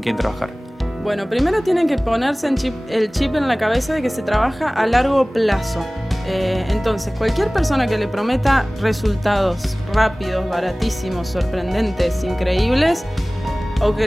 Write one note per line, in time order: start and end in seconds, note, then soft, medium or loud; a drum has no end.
0.00 0.47 B1 medium
0.00 0.47 B2 medium
0.00 0.06 B3 medium
0.00 0.07 D#4 medium
0.00 0.07 F#4 medium
0.00 0.82 B4 medium
0.00 0.82 D#5 medium
0.06 0.76 B3 medium
0.06 0.76 D#4 medium
0.06 0.76 F#4 medium
0.06 0.76 A#4 medium
0.21 kick medium
0.21 snare medium
0.21 clap medium
0.80 3.12 E2 medium
0.80 3.12 E3 medium
0.80 1.63 B3 medium
0.80 1.63 E4 medium
0.80 1.63 F#4 medium
0.80 1.63 E5 medium
0.80 kick medium
1.39 kick medium
1.39 snare medium
1.39 clap medium
1.69 2.38 B3 medium
1.69 2.38 E4 medium
1.69 2.38 F#4 soft
1.69 2.38 E5 medium
1.98 kick medium
2.42 3.12 B3 medium
2.42 3.12 E4 medium
2.42 3.12 F#4 medium
2.42 3.12 E5 medium
2.57 kick medium
2.57 snare medium
2.57 clap medium
3.16 5.48 F1 medium
3.16 5.48 F2 medium
3.16 3.99 C4 medium
3.16 3.99 F4 medium
3.16 3.99 A4 medium
3.16 3.99 D#5 medium
3.16 kick medium
3.75 kick loud
3.75 snare medium
3.75 clap medium
4.04 4.73 C4 medium
4.04 4.74 F4 medium
4.04 4.74 A4 medium
4.04 4.74 D#5 medium
4.34 kick medium
4.78 5.47 C4 medium
4.78 5.47 F4 medium
4.78 5.48 A4 medium
4.78 5.48 B4 medium
4.93 kick medium
4.93 snare medium
4.93 clap medium
5.52 5.76 A#1 medium
5.52 6.39 A#3 medium
5.52 7.56 A#3 medium
5.52 7.56 C#4 medium
5.52 6.39 C#4 soft
5.52 7.57 E4 medium
5.52 6.40 E4 medium
5.52 5.80 A#4 medium
5.52 5.82 E5 loud
5.52 kick loud
5.52 crash medium
5.80 6.09 B4 medium
5.80 6.11 G#5 medium
5.80 closed hi-hat medium
5.96 6.08 A#1 loud
6.10 6.35 A#1 medium
6.10 6.67 A#4 medium
6.10 6.71 F#5 medium
6.10 kick loud
6.10 snare loud
6.10 clap medium
6.10 closed hi-hat loud
6.10 tambourine medium
6.40 6.64 G#1 medium
6.40 6.67 A#3 soft
6.40 6.67 C#4 soft
6.40 6.67 E4 soft
6.40 closed hi-hat medium
6.55 floor tom medium
6.69 6.94 A#1 medium
6.69 7.25 A#4 medium
6.69 7.26 E5 medium
6.69 kick loud
6.69 closed hi-hat medium
6.99 7.23 A#1 medium
6.99 closed hi-hat medium
7.14 snare soft
7.28 7.53 A#1 medium
7.28 7.57 A#4 medium
7.28 7.59 E5 medium
7.28 kick loud
7.28 snare medium
7.28 clap medium
7.28 closed hi-hat medium
7.28 tambourine medium
7.43 floor tom medium
7.57 8.07 G#1 medium
7.57 7.97 G#3 soft
7.57 9.91 G#3 medium
7.57 12.55 B3 medium
7.57 7.98 B3 soft
7.57 12.55 D#4 medium
7.57 7.87 D#4 medium
7.57 7.86 G#4 medium
7.57 7.85 D#5 medium
7.57 kick loud
7.57 closed hi-hat medium
7.87 8.16 D#4 medium
7.87 8.15 B4 medium
7.87 closed hi-hat medium
8.16 8.46 D#4 soft
8.16 9.89 B4 medium
8.16 closed hi-hat medium
8.32 8.44 G#1 medium
8.46 8.71 G#1 medium
8.46 8.73 G#3 soft
8.46 8.74 B3 soft
8.46 8.74 D#4 soft
8.46 kick loud
8.46 snare loud
8.46 clap medium
8.46 closed hi-hat medium
8.46 tambourine medium
8.76 9.00 G#1 medium
8.76 closed hi-hat medium
8.91 floor tom medium
9.05 9.30 G#1 medium
9.05 kick loud
9.05 closed hi-hat medium
9.35 9.59 G#1 medium
9.35 closed hi-hat medium
9.50 snare soft
9.64 9.89 G#1 medium
9.64 kick loud
9.64 snare loud
9.64 clap medium
9.64 closed hi-hat medium
9.64 tambourine medium
9.79 floor tom medium
9.94 10.42 B1 loud
9.94 14.05 F#3 medium
9.94 kick loud
9.94 closed hi-hat medium
10.22 10.52 F#4 medium
10.22 10.50 D#5 medium
10.22 closed hi-hat medium
10.52 10.61 B4 medium
10.52 10.59 G#5 medium
10.52 closed hi-hat medium
10.68 10.80 B1 medium
10.68 closed hi-hat soft
10.80 11.06 B1 loud
10.80 11.66 F#3 medium
10.80 11.67 B3 soft
10.80 11.67 D#4 soft
10.80 11.38 B4 medium
10.80 11.36 F#5 medium
10.80 kick loud
10.80 snare loud
10.80 clap medium
10.80 closed hi-hat loud
10.80 tambourine medium
11.11 11.36 B1 medium
11.11 closed hi-hat medium
11.26 floor tom medium
11.39 11.65 B1 loud
11.39 11.69 F#4 medium
11.39 11.71 D#5 medium
11.39 kick loud
11.39 closed hi-hat medium
11.68 11.94 B1 medium
11.68 11.98 A#4 medium
11.68 12.00 F#5 medium
11.68 closed hi-hat medium
11.85 snare soft
11.97 12.24 B1 medium
11.97 12.27 F#4 medium
11.97 12.26 D#5 medium
11.97 kick loud
11.97 snare loud
11.97 clap medium
11.97 closed hi-hat medium
11.97 tambourine medium
12.15 floor tom medium
12.27 12.53 B1 medium
12.27 12.57 A#4 medium
12.27 12.55 F#5 medium
12.27 closed hi-hat medium
12.56 12.83 F#1 loud
12.56 14.05 C#4 medium
12.56 14.05 D#4 medium
12.56 14.05 G#4 medium
12.56 12.87 A#4 medium
12.56 12.88 F#5 loud
12.56 14.05 A#5 medium
12.56 kick loud
12.56 closed hi-hat medium
12.74 closed hi-hat medium
12.86 13.43 B4 medium
12.86 13.42 G#5 loud
12.86 closed hi-hat medium
13.03 13.15 F#1 loud
13.03 closed hi-hat soft
13.18 13.47 F#1 medium
13.18 kick loud
13.18 snare loud
13.18 clap medium
13.18 closed hi-hat loud
13.18 tambourine medium
13.45 13.71 E1 medium
13.45 14.05 G#3 medium
13.45 14.05 A#3 soft
13.45 14.05 D#4 medium
13.45 14.05 C#5 medium
13.45 14.05 A#5 loud
13.45 closed hi-hat medium
13.45 floor tom medium
13.62 floor tom medium
13.77 14.01 F#1 loud
13.77 kick loud
13.77 closed hi-hat medium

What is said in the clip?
quién trabajar? Bueno, primero tienen que ponerse el chip en la cabeza de que se trabaja a largo plazo. Eh, entonces, cualquier persona que le prometa resultados rápidos, baratísimos, sorprendentes, increíbles, o que